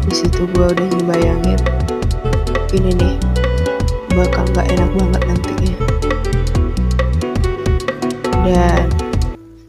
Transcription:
Already playing: ambient pad D4 A4 E5 F#5
0.02 fm bass E2, closed hi-hat
0.10 tine electric piano B3 E4 F#4, closed hi-hat
0.25 fm bass E1, kick, closed hi-hat
0.33 alto saxophone F#4, closed hi-hat
0.47 alto saxophone F#4
0.55 fm bass E1, alto saxophone F#4, kick, closed hi-hat
0.69 alto saxophone F#4, closed hi-hat
0.77 cross-stick
0.91 tine electric piano B3 E4 F#4, closed hi-hat
0.99 ambient pad G4, closed hi-hat
1.07 ambient pad D5
1.13 tine electric piano B3 F#4 A4, cross-stick, closed hi-hat
1.22 fm bass E1, tine electric piano B3 F#4 A4, kick, closed hi-hat
1.44 fm bass B1, ambient pad A5, closed hi-hat
1.58 closed hi-hat
1.66 cross-stick
1.80 fm bass E2, ambient pad B5, kick, closed hi-hat
1.88 tine electric piano B3 F#4 A4, closed hi-hat
2.02 fm bass E1, kick, closed hi-hat
2.11 closed hi-hat
2.25 fm bass E1, alto saxophone A4
2.33 alto saxophone A4, kick, cross-stick, closed hi-hat
2.47 tine electric piano B3 F#4 A4, alto saxophone A4, closed hi-hat
2.55 alto saxophone A4, cross-stick
2.69 closed hi-hat
2.77 fm bass E1, ambient pad A4, closed hi-hat
2.91 closed hi-hat
2.99 tine electric piano C#4 G4 B4, kick, closed hi-hat
3.06 ambient pad C#6
3.15 ambient pad E5
3.21 fm bass B1, closed hi-hat
3.36 alto saxophone B4, closed hi-hat
3.44 cross-stick
3.58 fm bass E2, closed hi-hat
3.66 tine electric piano C#4 G4 B4, closed hi-hat
3.80 fm bass E1, kick, closed hi-hat
3.88 closed hi-hat
4.10 fm bass B1, alto saxophone C#5, kick, closed hi-hat
4.24 tine electric piano C#4 G4 B4, closed hi-hat
4.33 cross-stick
4.47 cross-stick, closed hi-hat
4.55 closed hi-hat
4.69 alto saxophone C#5, cross-stick, closed hi-hat
4.77 fm bass E1, tine electric piano D4 F#4 G4 A4, ambient pad E4, alto saxophone C#5, kick, closed hi-hat
4.99 fm bass B1, closed hi-hat
5.14 ambient pad B4, closed hi-hat
5.22 cross-stick
5.36 fm bass E2, kick, closed hi-hat
5.44 tine electric piano D4 F#4 G4 A4, closed hi-hat
5.58 fm bass E1, kick, closed hi-hat
5.66 closed hi-hat
5.80 fm bass E1, alto saxophone A4
5.88 alto saxophone A4, kick, cross-stick, closed hi-hat
6.02 tine electric piano D4 F#4 G4 A4, alto saxophone A4, closed hi-hat
6.11 alto saxophone A4, cross-stick
6.25 alto saxophone G4, closed hi-hat
6.33 fm bass E1, ambient pad D4, alto saxophone G4, closed hi-hat
6.44 ambient pad E5, closed hi-hat
6.55 tine electric piano B3 E4 F#4, kick, closed hi-hat
6.68 ambient pad A4
6.77 fm bass B1, closed hi-hat
6.91 closed hi-hat
6.99 cross-stick
7.13 fm bass E2, ambient pad F#5, closed hi-hat
7.21 tine electric piano B3 E4 F#4, closed hi-hat
7.36 fm bass E1, kick, closed hi-hat
7.44 alto saxophone F#4, closed hi-hat
7.57 alto saxophone F#4
7.66 fm bass E1, alto saxophone F#4, kick, closed hi-hat
7.80 alto saxophone F#4, closed hi-hat
7.88 cross-stick
8.02 tine electric piano B3 E4 F#4, closed hi-hat
8.10 ambient pad G4, closed hi-hat
8.24 tine electric piano B3 F#4 A4, ambient pad D5, cross-stick, closed hi-hat
8.32 fm bass E1, tine electric piano B3 F#4 A4, kick, closed hi-hat
8.47 ambient pad A5 B5
8.55 fm bass B1, closed hi-hat
8.69 closed hi-hat
8.77 cross-stick
8.91 fm bass E2, kick, closed hi-hat
8.99 tine electric piano B3 F#4 A4, closed hi-hat
9.13 fm bass E1, kick, closed hi-hat
9.22 closed hi-hat

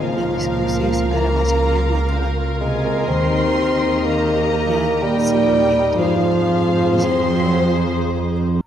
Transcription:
0.01 double bass section C#2, cello section A#2, harp C#3, bassoon F3, viola section F4 A#4, violin section A#4 F5
0.28 harp C#4
0.57 harp A#3
0.85 harp F4
1.12 cello section C#3, bassoon A#3, harp A#4, violin section A#5
1.39 harp F4
1.64 harp A#4
1.88 harp F4
2.12 harp A#3
2.36 harp C#4
2.60 cello section C3, bassoon G#3, harp A#3, violin section G#5
2.85 harp C#4
3.07 double bass section D#2, cello section D#3, harp D#3, bassoon C4, viola section G4, violin section D#5 C6
3.34 harp A#3
3.83 harp G4
4.05 cello section D#3, bassoon A#3, harp A#4, violin section A#5
4.31 harp G4
4.55 harp A#4
4.79 harp G4
5.02 cello section A#2, bassoon G3, harp D#4, violin section G5
5.27 harp A#3
5.50 harp D#4
5.74 harp A#3
5.97 double bass section F2, cello section G#2, harp F3, bassoon F3, viola section G#4, violin section C5 F5
6.23 harp G#3
6.49 harp C4
6.76 harp C5
7.00 cello section F3, bassoon C4, harp G#4, violin section C6
7.25 harp C5
7.49 harp G#4
7.71 harp C5
7.95 harp C4
8.18 harp G#3
8.40 harp C4

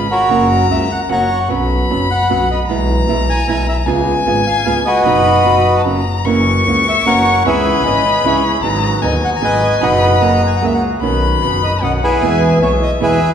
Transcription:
Already playing: double bass G#1, violin B5
0.11 bandoneon F#4 A#4 C#5
0.29 double bass F#1, nylon-string guitar C#3 F#3 A#3 C#4 F#4, violin A#5
0.69 double bass C#2, nylon-string guitar C#3 F#3 A#3 C#4 F#4, bandoneon E5
0.92 bandoneon F#5
1.09 double bass F#1, nylon-string guitar C#3 F#3 A#3 C#4 F#4, bandoneon C#5 F#5 A#5, violin F#5
1.48 double bass B1, nylon-string guitar B2 F#3 B3 C#4 F#4, violin B5
1.90 double bass F#1, nylon-string guitar B2 F#3 B3 C#4 F#4
2.11 bandoneon F#5
2.30 double bass B1, nylon-string guitar B2 F#3 B3 C#4 F#4, bandoneon F#5
2.51 bandoneon D#5
2.68 double bass B1, nylon-string guitar B2 E3 G#3 B3 E4, violin A#5
3.08 double bass B1, nylon-string guitar B2 E3 G#3 B3 E4
3.29 bandoneon G#5
3.47 double bass B1, nylon-string guitar B2 E3 G#3 B3 E4, bandoneon G#5
3.69 bandoneon E5
3.86 double bass C#2, nylon-string guitar C#3 G#3 B3 F4 G#4, violin G#5
4.26 double bass G#1, nylon-string guitar C#3 G#3 B3 F4 G#4
4.47 bandoneon F5
4.65 double bass C#2, nylon-string guitar C#3 G#3 B3 F4 G#4, bandoneon F5
4.85 bandoneon F#4 B4 D#5
5.04 double bass F#1, nylon-string guitar B2 F#3 B3 D#4 F#4, violin B5
5.45 double bass F#1, nylon-string guitar B2 F#3 B3 D#4 F#4
5.78 violin A5
5.85 double bass F#1, nylon-string guitar C#3 F#3 A#3 C#4 F#4, violin A#5
6.24 double bass F#1, nylon-string guitar C#3 E3 A#3 C#4 F#4, bandoneon A#3 E4 F#4, violin C#6
6.66 double bass C#2, nylon-string guitar C#3 E3 A#3 C#4 F#4, bandoneon A#3 E4 F#4
6.89 bandoneon E5
7.05 double bass F#1, nylon-string guitar C#3 E3 A#3 C#4 F#4, bandoneon A#3 E4 F#4 A#4 C#5 F#5
7.45 double bass C#2, nylon-string guitar C#3 E3 B3 C#4 E4, bandoneon B3 C#4 E4 G#4 B4 E5, violin B5
7.85 double bass G#1, nylon-string guitar C#3 E3 B3 C#4 E4, bandoneon B3 C#4 E4 G#4 B4 D#5
8.24 double bass C#2, nylon-string guitar C#3 E3 B3 C#4 E4, bandoneon B3 C#4 E4 G#4 C#5
8.62 double bass G#1, nylon-string guitar D#3 F#3 B3 D#4 G#4, bandoneon G#3 B3 F#4, violin A#5
9.02 double bass D#2, nylon-string guitar D#3 F#3 B3 D#4 G#4, bandoneon G#3 B3 F#4 D#5, violin G#5
9.25 bandoneon F#5
9.36 bandoneon A#5
9.41 double bass G#1, nylon-string guitar D#3 F#3 B3 D#4 G#4, bandoneon G#3 B3 F#4 B4 D#5 G#5
9.81 double bass F#1, nylon-string guitar B2 F#3 B3 D#4 F#4, bandoneon B3 D#4 F#4 B4 D#5 F#5, violin B5
10.20 double bass F#1, nylon-string guitar F#3 A#3 C#4 G#4, bandoneon A#3 F#4 G#4, violin A#5
10.47 bandoneon G#5
10.56 bandoneon F#5
10.61 double bass C#2, nylon-string guitar F#3 A#3 C#4 G#4, bandoneon A#3 F#4 G#4 E5
10.74 bandoneon F#5
11.01 double bass B1, nylon-string guitar B2 D#3 C#4 F#4, bandoneon C#4 D#4 B4, violin B5
11.41 double bass F#1, nylon-string guitar B2 D#3 C#4 F#4, bandoneon C#4 D#4 B4
11.64 bandoneon D#5
11.82 double bass B1, nylon-string guitar B2 D#3 C#4 F#4, bandoneon C#4 D#4 B4 D#5, violin F#5
12.04 bandoneon E4 G#4 B4
12.21 double bass E2, nylon-string guitar B2 E3 G#3 B3 E4, bandoneon B3 E4 G#4, violin G#5
12.61 double bass B1, nylon-string guitar B2 E3 G#3 B3 E4, bandoneon B3 E4 G#4 C#5, violin E5
12.83 bandoneon D#5
13.00 double bass E2, nylon-string guitar B2 E3 G#3 B3 E4, bandoneon B3 E4 G#4 B4 E5

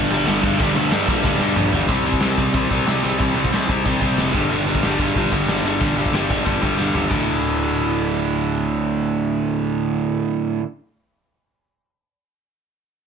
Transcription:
Already playing: overdriven electric guitar D3 G3
0.10 picked electric bass G1, overdriven electric guitar G2 D3 G3, crash
0.27 picked electric bass G1, overdriven electric guitar G2 D3 G3, snare, crash
0.43 picked electric bass G1, overdriven electric guitar G2 D3 G3, kick, crash
0.59 picked electric bass G1, overdriven electric guitar G2 D3 G3, kick, crash
0.76 picked electric bass D2, overdriven electric guitar G2 D3 G3, crash
0.91 picked electric bass G2, overdriven electric guitar G2 D3 G3, snare, crash
1.08 picked electric bass A#1, overdriven electric guitar G2 D3 G3, kick, crash
1.24 picked electric bass D1, overdriven electric guitar G2 D3 G3, kick, snare
1.39 picked electric bass G2, overdriven electric guitar G2 D3 G3
1.56 picked electric bass A#1, overdriven electric guitar G2 D3 G3, mid tom
1.72 picked electric bass G1, overdriven electric guitar G2 D3 G3, floor tom
1.88 picked electric bass C2, overdriven electric guitar C3 G3 C4, kick, open hi-hat
2.05 overdriven electric guitar C3 G3 C4, open hi-hat
2.13 kick
2.20 picked electric bass C2, overdriven electric guitar C3 G3 C4, snare, open hi-hat
2.37 picked electric bass C2, overdriven electric guitar C3 G3 C4, kick, open hi-hat
2.53 picked electric bass C2, overdriven electric guitar C3 G3 C4, kick, open hi-hat
2.71 picked electric bass C2, overdriven electric guitar C3 G3 C4, kick, open hi-hat
2.87 picked electric bass C2, overdriven electric guitar C3 G3 C4, snare, open hi-hat
3.04 picked electric bass C2, overdriven electric guitar C3 G3 C4, open hi-hat
3.19 picked electric bass C2, overdriven electric guitar C3 G3 C4, kick, open hi-hat
3.36 picked electric bass C2, overdriven electric guitar C3 G3 C4, open hi-hat
3.45 kick
3.51 picked electric bass C2, overdriven electric guitar C3 G3 C4, snare, open hi-hat
3.69 picked electric bass C2, overdriven electric guitar C3 G3 C4, kick, open hi-hat
3.85 picked electric bass C2, overdriven electric guitar C3 G3 C4, kick, open hi-hat
4.01 picked electric bass C2, overdriven electric guitar C3 G3 C4, kick, open hi-hat
4.18 picked electric bass F1, overdriven electric guitar C3 G3 C4, snare, open hi-hat
4.34 picked electric bass G1, overdriven electric guitar G2 D3 G3, kick, open hi-hat
4.51 picked electric bass G1, overdriven electric guitar G2 D3 G3, open hi-hat
4.67 overdriven electric guitar G2 D3 G3, open hi-hat
4.75 kick
4.83 picked electric bass G1, overdriven electric guitar G2 D3 G3, snare, open hi-hat
4.98 picked electric bass G1, overdriven electric guitar G2 D3 G3, kick, open hi-hat
5.15 picked electric bass G1, overdriven electric guitar G2 D3 G3, kick, open hi-hat
5.32 picked electric bass G1, overdriven electric guitar G2 D3 G3, kick, open hi-hat
5.47 picked electric bass G1, overdriven electric guitar G2 D3 G3, snare, open hi-hat
5.63 picked electric bass G1, overdriven electric guitar G2 D3 G3, open hi-hat
5.80 picked electric bass G1, overdriven electric guitar G2 D3 G3, kick, open hi-hat
5.96 picked electric bass G1, overdriven electric guitar G2 D3 G3, open hi-hat
6.06 kick
6.12 picked electric bass G1, overdriven electric guitar G2 D3 G3, snare, open hi-hat
6.29 picked electric bass G1, overdriven electric guitar G2 D3 G3, kick, open hi-hat
6.45 picked electric bass G1, overdriven electric guitar G2 D3 G3, kick, open hi-hat
6.61 picked electric bass G1, overdriven electric guitar G2 D3 G3, kick, open hi-hat
6.77 picked electric bass G1, overdriven electric guitar G2 D3 G3, snare
6.93 picked electric bass G1, overdriven electric guitar G2 D3 G3, floor tom
7.08 picked electric bass D1, overdriven electric guitar D2 A2, kick, crash
7.12 overdriven electric guitar D3

